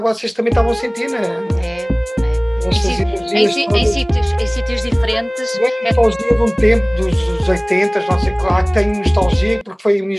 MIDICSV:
0, 0, Header, 1, 4, 480
1, 0, Start_track
1, 0, Key_signature, -5, "minor"
1, 0, Tempo, 550459
1, 453, Time_signature, 4, 2, 24, 8
1, 8383, End_track
2, 0, Start_track
2, 0, Title_t, "Kamancheh"
2, 0, Program_c, 0, 110
2, 452, Note_on_c, 0, 68, 84
2, 693, Note_on_c, 0, 70, 89
2, 706, Note_off_c, 0, 68, 0
2, 1413, Note_off_c, 0, 70, 0
2, 1420, Note_on_c, 0, 72, 90
2, 1900, Note_on_c, 0, 70, 83
2, 1914, Note_off_c, 0, 72, 0
2, 2377, Note_on_c, 0, 68, 89
2, 2390, Note_off_c, 0, 70, 0
2, 2616, Note_on_c, 0, 65, 90
2, 2629, Note_off_c, 0, 68, 0
2, 3580, Note_on_c, 0, 68, 89
2, 3593, Note_off_c, 0, 65, 0
2, 3816, Note_on_c, 0, 72, 92
2, 3829, Note_off_c, 0, 68, 0
2, 4295, Note_off_c, 0, 72, 0
2, 4299, Note_on_c, 0, 70, 97
2, 4472, Note_on_c, 0, 73, 73
2, 4485, Note_off_c, 0, 70, 0
2, 4532, Note_on_c, 0, 72, 105
2, 4545, Note_off_c, 0, 73, 0
2, 5259, Note_on_c, 0, 73, 100
2, 5272, Note_off_c, 0, 72, 0
2, 5735, Note_on_c, 0, 72, 95
2, 5748, Note_off_c, 0, 73, 0
2, 6215, Note_off_c, 0, 72, 0
2, 6222, Note_on_c, 0, 70, 97
2, 6469, Note_on_c, 0, 68, 103
2, 6482, Note_off_c, 0, 70, 0
2, 7419, Note_on_c, 0, 66, 83
2, 7433, Note_off_c, 0, 68, 0
2, 7657, Note_off_c, 0, 66, 0
2, 7665, Note_on_c, 0, 68, 85
2, 8136, Note_on_c, 0, 72, 89
2, 8149, Note_off_c, 0, 68, 0
2, 8383, Note_off_c, 0, 72, 0
2, 8383, End_track
3, 0, Start_track
3, 0, Title_t, "FM bass"
3, 0, Program_c, 1, 39
3, 450, Note_on_c, 1, 34, 91
3, 551, Note_off_c, 1, 34, 0
3, 1656, Note_on_c, 1, 34, 98
3, 1754, Note_off_c, 1, 34, 0
3, 1896, Note_on_c, 1, 34, 96
3, 2809, Note_off_c, 1, 34, 0
3, 3332, Note_on_c, 1, 34, 90
3, 3516, Note_off_c, 1, 34, 0
3, 3572, Note_on_c, 1, 39, 90
3, 3819, Note_on_c, 1, 34, 95
3, 3832, Note_off_c, 1, 39, 0
3, 4251, Note_off_c, 1, 34, 0
3, 4291, Note_on_c, 1, 34, 99
3, 4392, Note_off_c, 1, 34, 0
3, 5497, Note_on_c, 1, 34, 105
3, 5595, Note_off_c, 1, 34, 0
3, 5735, Note_on_c, 1, 34, 92
3, 6649, Note_off_c, 1, 34, 0
3, 7173, Note_on_c, 1, 34, 93
3, 7356, Note_off_c, 1, 34, 0
3, 7412, Note_on_c, 1, 39, 93
3, 7655, Note_on_c, 1, 34, 100
3, 7668, Note_off_c, 1, 39, 0
3, 7754, Note_off_c, 1, 34, 0
3, 7898, Note_on_c, 1, 39, 92
3, 7995, Note_off_c, 1, 39, 0
3, 8033, Note_on_c, 1, 34, 73
3, 8105, Note_off_c, 1, 34, 0
3, 8133, Note_on_c, 1, 34, 90
3, 8233, Note_off_c, 1, 34, 0
3, 8383, End_track
4, 0, Start_track
4, 0, Title_t, "Drums"
4, 450, Note_on_c, 9, 36, 97
4, 457, Note_on_c, 9, 69, 46
4, 537, Note_off_c, 9, 36, 0
4, 544, Note_off_c, 9, 69, 0
4, 595, Note_on_c, 9, 69, 28
4, 682, Note_off_c, 9, 69, 0
4, 838, Note_on_c, 9, 69, 61
4, 925, Note_off_c, 9, 69, 0
4, 942, Note_on_c, 9, 69, 50
4, 1030, Note_off_c, 9, 69, 0
4, 1080, Note_on_c, 9, 69, 30
4, 1167, Note_off_c, 9, 69, 0
4, 1309, Note_on_c, 9, 36, 88
4, 1318, Note_on_c, 9, 69, 54
4, 1396, Note_off_c, 9, 36, 0
4, 1406, Note_off_c, 9, 69, 0
4, 1420, Note_on_c, 9, 69, 49
4, 1507, Note_off_c, 9, 69, 0
4, 1561, Note_on_c, 9, 69, 31
4, 1648, Note_off_c, 9, 69, 0
4, 1801, Note_on_c, 9, 69, 61
4, 1888, Note_off_c, 9, 69, 0
4, 1901, Note_on_c, 9, 69, 48
4, 1988, Note_off_c, 9, 69, 0
4, 2042, Note_on_c, 9, 69, 27
4, 2129, Note_off_c, 9, 69, 0
4, 2279, Note_on_c, 9, 69, 57
4, 2366, Note_off_c, 9, 69, 0
4, 2370, Note_on_c, 9, 36, 108
4, 2381, Note_on_c, 9, 69, 46
4, 2457, Note_off_c, 9, 36, 0
4, 2468, Note_off_c, 9, 69, 0
4, 2521, Note_on_c, 9, 69, 30
4, 2608, Note_off_c, 9, 69, 0
4, 2610, Note_on_c, 9, 36, 55
4, 2697, Note_off_c, 9, 36, 0
4, 2758, Note_on_c, 9, 69, 64
4, 2846, Note_off_c, 9, 69, 0
4, 2863, Note_on_c, 9, 69, 53
4, 2950, Note_off_c, 9, 69, 0
4, 2999, Note_on_c, 9, 69, 29
4, 3086, Note_off_c, 9, 69, 0
4, 3229, Note_on_c, 9, 36, 95
4, 3237, Note_on_c, 9, 69, 59
4, 3316, Note_off_c, 9, 36, 0
4, 3324, Note_off_c, 9, 69, 0
4, 3330, Note_on_c, 9, 36, 53
4, 3339, Note_on_c, 9, 69, 49
4, 3417, Note_off_c, 9, 36, 0
4, 3427, Note_off_c, 9, 69, 0
4, 3477, Note_on_c, 9, 69, 32
4, 3564, Note_off_c, 9, 69, 0
4, 3570, Note_on_c, 9, 36, 89
4, 3657, Note_off_c, 9, 36, 0
4, 3720, Note_on_c, 9, 69, 62
4, 3807, Note_off_c, 9, 69, 0
4, 3823, Note_on_c, 9, 69, 49
4, 3910, Note_off_c, 9, 69, 0
4, 3960, Note_on_c, 9, 69, 30
4, 4047, Note_off_c, 9, 69, 0
4, 4199, Note_on_c, 9, 69, 61
4, 4286, Note_off_c, 9, 69, 0
4, 4291, Note_on_c, 9, 36, 100
4, 4304, Note_on_c, 9, 69, 50
4, 4378, Note_off_c, 9, 36, 0
4, 4391, Note_off_c, 9, 69, 0
4, 4442, Note_on_c, 9, 69, 30
4, 4530, Note_off_c, 9, 69, 0
4, 4682, Note_on_c, 9, 69, 66
4, 4769, Note_off_c, 9, 69, 0
4, 4784, Note_on_c, 9, 69, 55
4, 4871, Note_off_c, 9, 69, 0
4, 4923, Note_on_c, 9, 69, 31
4, 5010, Note_off_c, 9, 69, 0
4, 5151, Note_on_c, 9, 36, 101
4, 5160, Note_on_c, 9, 69, 55
4, 5238, Note_off_c, 9, 36, 0
4, 5247, Note_off_c, 9, 69, 0
4, 5262, Note_on_c, 9, 69, 50
4, 5349, Note_off_c, 9, 69, 0
4, 5404, Note_on_c, 9, 69, 32
4, 5491, Note_off_c, 9, 69, 0
4, 5641, Note_on_c, 9, 69, 60
4, 5728, Note_off_c, 9, 69, 0
4, 5740, Note_on_c, 9, 69, 50
4, 5827, Note_off_c, 9, 69, 0
4, 5878, Note_on_c, 9, 69, 30
4, 5966, Note_off_c, 9, 69, 0
4, 6121, Note_on_c, 9, 69, 59
4, 6208, Note_off_c, 9, 69, 0
4, 6212, Note_on_c, 9, 36, 101
4, 6220, Note_on_c, 9, 69, 50
4, 6299, Note_off_c, 9, 36, 0
4, 6307, Note_off_c, 9, 69, 0
4, 6359, Note_on_c, 9, 69, 31
4, 6446, Note_off_c, 9, 69, 0
4, 6452, Note_on_c, 9, 36, 55
4, 6539, Note_off_c, 9, 36, 0
4, 6595, Note_on_c, 9, 69, 67
4, 6683, Note_off_c, 9, 69, 0
4, 6696, Note_on_c, 9, 69, 53
4, 6784, Note_off_c, 9, 69, 0
4, 6835, Note_on_c, 9, 69, 31
4, 6923, Note_off_c, 9, 69, 0
4, 7070, Note_on_c, 9, 36, 99
4, 7073, Note_on_c, 9, 69, 63
4, 7157, Note_off_c, 9, 36, 0
4, 7160, Note_off_c, 9, 69, 0
4, 7171, Note_on_c, 9, 36, 52
4, 7176, Note_on_c, 9, 69, 52
4, 7258, Note_off_c, 9, 36, 0
4, 7263, Note_off_c, 9, 69, 0
4, 7318, Note_on_c, 9, 69, 32
4, 7405, Note_off_c, 9, 69, 0
4, 7411, Note_on_c, 9, 36, 94
4, 7499, Note_off_c, 9, 36, 0
4, 7555, Note_on_c, 9, 69, 60
4, 7642, Note_off_c, 9, 69, 0
4, 7656, Note_on_c, 9, 69, 46
4, 7744, Note_off_c, 9, 69, 0
4, 7795, Note_on_c, 9, 69, 28
4, 7883, Note_off_c, 9, 69, 0
4, 8039, Note_on_c, 9, 69, 59
4, 8126, Note_off_c, 9, 69, 0
4, 8131, Note_on_c, 9, 36, 106
4, 8139, Note_on_c, 9, 69, 47
4, 8218, Note_off_c, 9, 36, 0
4, 8226, Note_off_c, 9, 69, 0
4, 8277, Note_on_c, 9, 69, 30
4, 8364, Note_off_c, 9, 69, 0
4, 8383, End_track
0, 0, End_of_file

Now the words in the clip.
vocês também estavam a sentir, não é? É, é. Em, em, em, sítios, em sítios diferentes. É nostalgia é... de um tempo dos 80, não sei, claro que tenho nostalgia porque foi a minha